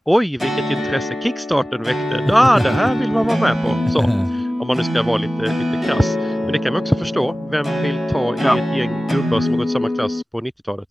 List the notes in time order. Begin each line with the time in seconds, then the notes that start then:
0.40 D3 A3 D4 F#4
0.76 A3 D4 F#4
1.84 D3 A3 D4 F#4
2.57 D3 A3 D4 F#4
3.29 A2 E3 A3 B3 E4
3.66 A3 B3 E4
4.74 E3 A3 B3 E4
5.46 E3 A3 B3 E4
5.82 E3 A3 C#4 F#4
5.86 F#2 C#3
7.64 E3 A3 C#4 F#4
8.37 E3 A3 C#4 F#4
9.09 E2 B2 E3 G#3 B3 G#4
9.44 E3 G#3 B3 G#4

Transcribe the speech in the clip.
oj vilket intresse Kickstarten väckte. Ja, det här vill man vara med på. Så, om man nu ska vara lite, lite krass. Men det kan man också förstå. Vem vill ta i Ja. ett gäng gubbar som har gått samma klass på 90-talet?